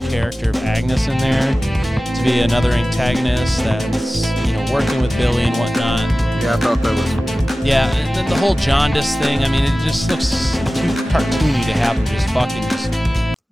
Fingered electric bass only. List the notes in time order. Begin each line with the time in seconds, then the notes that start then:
Already playing: E1
0.22 A1
0.66 A1
0.97 A1
1.31 A1
1.62 E1
1.97 A1
2.40 A1
2.71 A1
3.05 A1
3.36 E1
3.71 A1
4.14 A1
4.45 A1
4.79 A1
5.10 E1
5.45 A1
5.88 A1
6.19 A1
6.53 A1
6.84 E1
7.18 A1
7.62 A1
7.92 A1
8.27 A1
8.58 E1
8.92 A1
9.36 A1
9.67 A1
10.01 A1
10.32 E1
10.66 A1
11.11 A1
11.40 A1
11.75 A1
12.06 E1
12.40 A1
12.84 A1
13.15 A1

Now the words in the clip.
character of Agnes in there to be another antagonist that's you know working with Billy and whatnot. And Yeah, I thought that was weird. yeah, and then the whole jaundice thing. I mean, it just looks too cartoony to have him just fucking just